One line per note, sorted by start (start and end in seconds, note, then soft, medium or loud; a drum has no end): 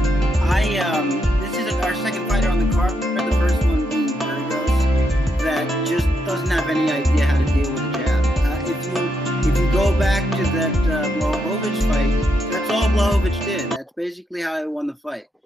0.00 0.30 G1 medium
0.00 1.21 C3 medium
0.00 1.21 G3 medium
0.00 0.21 C4 loud
0.00 0.34 D4 loud
0.00 1.23 F4 medium
0.00 3.57 F4 medium
0.04 1.23 C5 medium
0.04 open hi-hat soft
0.04 shaker soft
0.22 1.70 C4 loud
0.22 shaker soft
0.34 0.53 D2 loud
0.34 0.64 D4 loud
0.34 kick medium
0.34 shaker medium
0.51 0.61 G1 medium
0.51 kick loud
0.51 open hi-hat medium
0.51 shaker soft
0.64 0.93 D4 medium
0.64 open hi-hat soft
0.64 shaker soft
0.81 snare medium
0.81 shaker soft
0.93 1.82 D4 loud
0.93 shaker medium
1.11 open hi-hat medium
1.11 shaker soft
1.23 1.37 F1 loud
1.23 3.59 A3 medium
1.23 2.72 F4 medium
1.23 kick loud
1.23 open hi-hat soft
1.23 shaker soft
1.41 shaker soft
1.53 2.72 C5 loud
1.53 shaker medium
1.70 3.19 C4 medium
1.70 kick medium
1.70 open hi-hat medium
1.70 shaker soft
1.83 2.12 D4 loud
1.83 snare medium
1.83 open hi-hat soft
1.83 shaker soft
2.00 shaker soft
2.12 2.42 D4 medium
2.12 shaker medium
2.30 2.68 F1 medium
2.30 open hi-hat medium
2.30 shaker soft
2.42 3.31 D4 loud
2.42 open hi-hat soft
2.42 shaker soft
2.60 shaker soft
2.72 2.85 F1 loud
2.72 4.27 F4 medium
2.72 kick loud
2.72 shaker medium
2.89 open hi-hat soft
2.89 shaker soft
3.02 4.21 C5 loud
3.02 open hi-hat soft
3.02 shaker soft
3.19 4.67 C4 loud
3.19 snare medium
3.19 shaker soft
3.31 3.56 C2 medium
3.31 3.61 D4 loud
3.31 shaker medium
3.49 open hi-hat medium
3.49 shaker soft
3.61 3.75 C2 loud
3.61 5.97 C3 medium
3.61 3.91 D4 medium
3.61 5.97 E4 loud
3.61 kick loud
3.61 open hi-hat soft
3.61 shaker soft
3.79 shaker soft
3.91 4.80 D4 loud
3.91 shaker medium
4.08 open hi-hat medium
4.08 shaker soft
4.20 5.69 E4 medium
4.20 snare medium
4.20 open hi-hat soft
4.20 shaker soft
4.38 shaker soft
4.50 5.69 C5 loud
4.50 shaker medium
4.67 5.05 C2 medium
4.67 6.48 C4 loud
4.67 open hi-hat medium
4.67 shaker soft
4.80 5.86 D4 medium
4.80 open hi-hat soft
4.80 shaker soft
4.98 shaker soft
5.09 5.28 G1 loud
5.09 5.39 D5 medium
5.09 kick medium
5.09 shaker medium
5.27 5.37 C2 medium
5.27 kick loud
5.27 open hi-hat medium
5.27 shaker soft
5.39 6.50 D5 medium
5.39 open hi-hat soft
5.39 shaker soft
5.57 6.89 A4 medium
5.57 snare medium
5.57 shaker soft
5.69 6.34 E4 loud
5.69 shaker medium
5.86 5.98 D4 medium
5.86 open hi-hat medium
5.86 shaker soft
5.98 6.12 D2 loud
5.98 8.34 D3 medium
5.98 8.34 C4 medium
5.98 6.87 D4 loud
5.98 10.70 F4 loud
5.98 kick loud
5.98 open hi-hat soft
5.98 shaker soft
6.17 shaker soft
6.28 7.76 F4 medium
6.28 shaker medium
6.46 kick medium
6.46 open hi-hat medium
6.46 shaker soft
6.58 7.77 C5 loud
6.58 snare medium
6.58 open hi-hat soft
6.58 shaker soft
6.75 8.23 C4 loud
6.75 shaker soft
6.87 7.17 D4 loud
6.87 shaker medium
7.05 7.43 D2 medium
7.05 open hi-hat medium
7.05 shaker soft
7.17 7.47 D4 medium
7.17 open hi-hat soft
7.17 shaker soft
7.35 shaker soft
7.47 7.61 D2 loud
7.47 8.36 D4 loud
7.47 kick loud
7.47 udu medium
7.47 shaker medium
7.64 open hi-hat soft
7.64 shaker soft
7.77 9.26 F4 medium
7.77 open hi-hat soft
7.77 shaker soft
7.94 snare medium
7.94 shaker soft
8.06 8.31 C2 medium
8.06 9.25 C5 loud
8.06 shaker medium
8.24 9.72 C4 loud
8.24 open hi-hat soft
8.24 shaker soft
8.36 8.50 G1 loud
8.36 10.72 C3 medium
8.36 10.72 G3 medium
8.36 8.66 D4 loud
8.36 kick loud
8.36 open hi-hat soft
8.36 shaker soft
8.54 udu medium
8.54 shaker soft
8.66 8.96 D4 medium
8.66 shaker medium
8.83 open hi-hat medium
8.83 shaker soft
8.96 9.84 D4 loud
8.96 snare medium
8.96 open hi-hat soft
8.96 shaker soft
9.14 shaker soft
9.26 10.73 F4 medium
9.26 shaker medium
9.43 9.80 G1 medium
9.43 open hi-hat medium
9.43 shaker soft
9.55 10.74 C5 loud
9.55 open hi-hat soft
9.55 shaker soft
9.73 11.20 C4 loud
9.73 shaker soft
9.85 10.04 D2 loud
9.85 10.14 D4 loud
9.85 kick medium
9.85 shaker medium
10.02 10.12 G1 medium
10.02 kick loud
10.02 open hi-hat medium
10.02 shaker soft
10.15 10.44 D4 medium
10.15 open hi-hat soft
10.15 shaker soft
10.32 snare medium
10.32 shaker soft
10.44 11.33 D4 loud
10.44 udu medium
10.44 shaker medium
10.62 open hi-hat medium
10.62 shaker soft
10.73 10.87 F1 loud
10.73 13.09 A3 medium
10.73 13.09 F4 medium
10.73 12.22 F4 medium
10.73 kick loud
10.73 open hi-hat soft
10.73 shaker soft
10.92 shaker soft
11.03 12.22 C5 loud
11.03 shaker medium
11.21 12.69 C4 medium
11.21 kick medium
11.21 open hi-hat medium
11.21 shaker soft
11.33 11.62 D4 loud
11.33 snare medium
11.33 open hi-hat soft
11.33 shaker soft
11.51 shaker soft
11.63 11.92 D4 medium
11.63 shaker medium
11.80 12.18 F1 medium
11.80 open hi-hat medium
11.80 shaker soft
11.93 12.81 D4 medium
11.93 open hi-hat soft
11.93 shaker soft
12.11 shaker soft
12.22 12.36 F1 loud
12.22 13.76 F4 medium
12.22 kick loud
12.22 udu loud
12.22 shaker medium
12.40 open hi-hat medium
12.40 shaker soft
12.52 13.71 C5 loud
12.52 open hi-hat soft
12.52 shaker soft
12.69 13.76 C4 loud
12.69 snare medium
12.69 shaker soft
12.81 13.06 C2 medium
12.81 13.11 D4 loud
12.81 shaker medium
12.99 open hi-hat medium
12.99 shaker soft
13.11 13.25 C2 loud
13.11 13.76 C3 medium
13.11 13.76 B3 medium
13.11 13.40 D4 medium
13.11 13.76 E4 medium
13.11 kick loud
13.11 open hi-hat soft
13.11 shaker soft
13.29 udu medium
13.29 shaker soft
13.41 13.76 D4 loud
13.41 shaker medium
13.59 open hi-hat medium
13.59 shaker soft
13.71 13.76 E4 medium
13.71 snare medium
13.71 open hi-hat soft
13.71 shaker soft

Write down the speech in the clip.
I um this is our second fighter on the card. The first one being Burgos, that just doesn't have any idea how to deal with a jab. Uh, if you if you go back to that uh, Blachowicz fight, that's all Blachowicz did. That's basically how he won the fight.